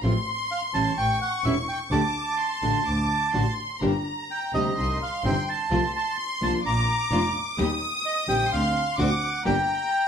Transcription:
0.03 double bass A1, nylon-string guitar F3 A3 C4 F4, violin section C6
0.51 bandoneon F5
0.74 double bass A1, nylon-string guitar E3 G3 C#4 E4, bandoneon A5
0.96 double bass A1, bandoneon G5, violin section C#6
1.21 bandoneon F#5
1.44 double bass E1, nylon-string guitar E3 G3 C#4 E4, bandoneon E5
1.68 bandoneon G5
1.90 double bass D2, nylon-string guitar D3 A3 D4 G4, bandoneon A5, violin section D6
2.38 violin section C6
2.62 double bass A1, nylon-string guitar D3 A3 D4 F#4
2.86 double bass D2, violin section D6
3.33 double bass A1, nylon-string guitar D3 A3 D4 F#4, violin section C6
3.81 double bass G1, nylon-string guitar D3 G3 A#3 D4 G4, string section G3 A#3 D4, violin section A#5
4.31 bandoneon G5
4.53 double bass D2, nylon-string guitar C3 D#3 G3 C4 G4, string section G3 A#3 D4, bandoneon D#5
4.76 double bass C2, string section G3 C4 D#4, violin section C6
5.03 bandoneon F5
5.24 double bass G1, nylon-string guitar C3 D#3 G3 C4 G4, string section G3 C4 D#4, bandoneon G5
5.49 bandoneon A5
5.70 double bass C2, nylon-string guitar C3 F3 A3 C4 F4, string section A3 C4 F4, violin section C6
5.96 bandoneon A5
6.19 bandoneon C6
6.41 double bass C2, nylon-string guitar F3 A#3 D4 F4, string section A3 C4 F4, bandoneon A5
6.64 double bass A#1, string section A#3 D4 F4, bandoneon A#5, violin section D6
7.11 double bass F1, nylon-string guitar F3 A#3 D4 F4, string section A#3 D4 F4
7.58 double bass D#2, nylon-string guitar D#3 G3 A#3 D#4 G4, string section A#3 D#4 G4, violin section D#6
8.05 bandoneon D#5
8.27 double bass A#1, nylon-string guitar D3 G3 C4 G4, string section A#3 D#4 G4, bandoneon G5
8.51 double bass D2, string section C4 D4 G4, bandoneon F5, violin section C6
8.97 double bass D2, nylon-string guitar D3 A3 C4 F#4, string section C4 D4 F#4, bandoneon F#5, violin section D6
9.45 double bass G1, nylon-string guitar D3 G3 A#3 D4 G4, string section A#3 D4 G4, bandoneon G5, violin section A#5

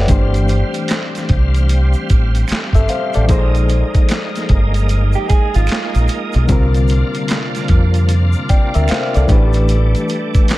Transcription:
Already playing: reed electric piano F#4 G4 A4 B4 C#5 D5 E5 F#5 G5
0.07 fingered electric bass G1, reed electric piano E3 A3 D4 G4, tonewheel organ G3 C4 F5, kick, closed hi-hat, shaker
0.12 reed electric piano C5
0.34 closed hi-hat, shaker
0.48 closed hi-hat, shaker
0.74 closed hi-hat, shaker
0.88 finger snap, snare, clap, closed hi-hat, shaker
1.15 snare, closed hi-hat, shaker
1.29 fingered electric bass C2, kick, closed hi-hat
1.54 closed hi-hat, shaker
1.69 closed hi-hat, shaker
1.93 shaker
2.09 fingered electric bass A1, kick, closed hi-hat, shaker
2.35 closed hi-hat, shaker
2.48 finger snap, muted fingered electric bass stroke, closed hi-hat, shaker
2.52 snare, clap
2.73 fingered electric bass G1, reed electric piano A4 E5, kick, closed hi-hat, shaker
2.89 reed electric piano C5 F5, closed hi-hat, shaker
3.13 fingered electric bass A1, reed electric piano A4 D5, closed hi-hat, shaker
3.26 reed electric piano F3 A#3 D#4 G#4, tonewheel organ G#3 A#3 D#4, kick, closed hi-hat, shaker
3.30 fingered electric bass A#1, reed electric piano C5
3.55 closed hi-hat, shaker
3.69 closed hi-hat, shaker
3.94 kick, closed hi-hat, shaker
4.09 finger snap, snare, clap, closed hi-hat, shaker
4.35 snare, closed hi-hat, shaker
4.49 fingered electric bass G1, kick, closed hi-hat
4.74 closed hi-hat, shaker
4.89 closed hi-hat, shaker
5.13 clean electric guitar G4, shaker
5.29 clean electric guitar G#4, muted fingered electric bass stroke, kick, closed hi-hat, shaker
5.54 fingered electric bass G#1, clean electric guitar F4, closed hi-hat, shaker
5.67 finger snap, closed hi-hat, shaker
5.72 snare, clap
5.95 fingered electric bass A#1, closed hi-hat, shaker
6.08 closed hi-hat, shaker
6.33 fingered electric bass B1, closed hi-hat, shaker
6.47 fingered electric bass C2, tonewheel organ C3 D4 F4, reed electric piano D3 G3 C4 F4, kick, closed hi-hat, shaker
6.52 reed electric piano A#4
6.74 closed hi-hat, shaker
6.88 closed hi-hat, shaker
7.14 closed hi-hat, shaker
7.28 finger snap, snare, clap, closed hi-hat, shaker
7.55 snare, closed hi-hat, shaker
7.68 fingered electric bass F2, kick, closed hi-hat
7.94 closed hi-hat, shaker
8.09 closed hi-hat, shaker
8.33 shaker
8.49 reed electric piano D5 G5, muted fingered electric bass stroke, kick, closed hi-hat, shaker
8.74 fingered electric bass D2, reed electric piano A#4 E5, closed hi-hat, shaker
8.88 reed electric piano C5 F5, finger snap, muted fingered electric bass stroke, closed hi-hat, shaker
8.92 snare, clap
9.14 fingered electric bass C2, reed electric piano A4 D5, closed hi-hat, shaker
9.27 fingered electric bass A1, reed electric piano E3 A3 D4 G4, tonewheel organ G3 A3, kick, closed hi-hat, shaker
9.32 reed electric piano B4
9.53 closed hi-hat, shaker
9.69 closed hi-hat, shaker
9.95 closed hi-hat, shaker
10.09 closed hi-hat, shaker
10.34 kick, closed hi-hat, shaker
10.48 finger snap, snare, clap, closed hi-hat, shaker

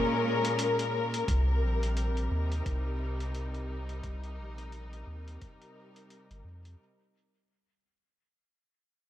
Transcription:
Already playing: string section A#2 G#3 C#4 A#4
0.45 closed hi-hat
0.59 closed hi-hat
0.79 closed hi-hat
1.14 closed hi-hat
1.28 sub bass C2, string section C3, kick, closed hi-hat
1.53 string section G3
1.62 sub bass A#1
1.83 closed hi-hat
1.97 closed hi-hat
2.17 closed hi-hat
2.31 sub bass D#2, string section D#4
2.52 closed hi-hat
2.66 sub bass C2, kick, closed hi-hat
3.20 closed hi-hat
3.35 closed hi-hat
3.54 closed hi-hat
3.89 closed hi-hat
4.03 sub bass C2, kick, closed hi-hat
4.24 closed hi-hat
4.38 sub bass A#1
4.58 closed hi-hat
4.72 closed hi-hat
4.93 closed hi-hat
5.07 sub bass D#2
5.28 closed hi-hat
5.41 kick, closed hi-hat
5.62 closed hi-hat
5.96 closed hi-hat
6.10 closed hi-hat
6.30 sub bass G1, closed hi-hat
6.44 sub bass F2
6.65 closed hi-hat

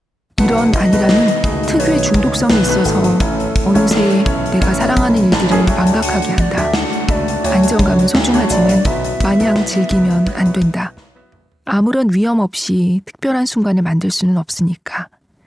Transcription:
0.38 slap bass B1, grand piano B2 A3 D#4 F#4 B4, analog synth pad D#3 A3 B3, soft synth lead F#5, kick, closed hi-hat
0.58 closed hi-hat
0.73 soft synth lead D#5, kick, closed hi-hat
0.92 slap bass B1, grand piano A3 D#4 F#4 B4, closed hi-hat
1.09 snare
1.28 closed hi-hat
1.43 slap bass C#2, grand piano A3 D#4 F#4 G#4, kick, closed hi-hat
1.63 closed hi-hat
1.78 slap bass B1, grand piano A3 D#4 F#4 B4, soft synth lead C#5, closed hi-hat
1.98 closed hi-hat
2.14 slap bass C#2, kick, closed hi-hat
2.34 closed hi-hat
2.49 slap bass B1, soft synth lead B4, snare
2.68 grand piano A3 D#4 F#4 B4, closed hi-hat
2.84 slap bass G#1, soft synth lead A4, closed hi-hat
3.04 closed hi-hat
3.19 slap bass A1, grand piano A2 A3 C#4 E4 C#5, analog synth pad E3 C#4, kick, closed hi-hat
3.40 closed hi-hat
3.56 kick, closed hi-hat
3.74 slap bass A1, grand piano A3 C#4 E4 C#5, closed hi-hat
3.91 snare
4.10 closed hi-hat
4.25 slap bass B1, grand piano A3 C#4 E4 C#5, kick, closed hi-hat
4.46 closed hi-hat
4.60 slap bass A1, grand piano A3 C#4 E4 C#5, kick, closed hi-hat
4.80 closed hi-hat
4.96 slap bass B1, grand piano B5, kick, closed hi-hat
5.16 closed hi-hat
5.32 slap bass A1, grand piano A5, snare
5.51 grand piano A3 C#4 E4 G#4 G#5, closed hi-hat
5.66 slap bass D2, grand piano D3 A3 D4 F#4 C#5 F#5, analog synth pad D4 F#4, kick, closed hi-hat
5.87 closed hi-hat
6.03 soft synth lead F#5, closed hi-hat
6.22 closed hi-hat
6.38 soft synth lead D5, kick, closed hi-hat
6.57 slap bass D2, grand piano A3 D4 F#4 D5, soft synth lead E5, closed hi-hat
6.74 soft synth lead F#5, snare
6.93 closed hi-hat
7.08 slap bass C#2, grand piano A3 D4 F#4 E5, soft synth lead D5, kick, closed hi-hat
7.28 closed hi-hat
7.43 slap bass D2, grand piano A3 D4 F#4 C#5, soft synth lead C#5, closed hi-hat
7.63 closed hi-hat
7.79 slap bass C#2, kick, closed hi-hat
7.99 closed hi-hat
8.15 slap bass D2, snare
8.34 grand piano A3 D4 F#4 C#5, closed hi-hat
8.50 slap bass A#1, soft synth lead D5, closed hi-hat
8.69 closed hi-hat
8.85 slap bass B1, grand piano B2 B3 E4 F#4 E5, analog synth pad F#3 B3 E4, soft synth lead E5, kick, closed hi-hat
9.04 closed hi-hat
9.20 kick, closed hi-hat
9.40 slap bass B1, grand piano B3 E4 F#4 E5, closed hi-hat
9.56 snare
9.75 closed hi-hat
9.90 slap bass C#2, grand piano B3 E4 F#4 E5, kick, closed hi-hat
10.10 closed hi-hat
10.26 grand piano B3 E4 F#4 C#5, kick, closed hi-hat
10.46 slap bass B1, closed hi-hat
10.62 slap bass C#2, kick, closed hi-hat
10.81 slap bass B1, closed hi-hat
10.97 slap bass B1, snare
11.15 grand piano B3 E4 F#4 E5
11.32 slap bass A#1, mid tom
11.52 floor tom

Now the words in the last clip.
이런 안일함은 특유의 중독성이 있어서 어느새 내가 사랑하는 일들을 망각하게 한다. 안정감은 소중하지만 마냥 즐기면 안 된다. 아무런 위험 없이 특별한 순간을 만들 수는 없으니까.